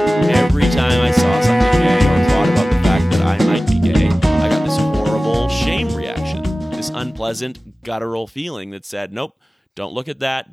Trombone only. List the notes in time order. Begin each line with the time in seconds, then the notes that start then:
Already playing: G#3
0.33 B3
0.62 B3
4.24 D#4
4.68 C#4
5.08 C#4
5.79 A#3
6.19 C#4
6.34 D#4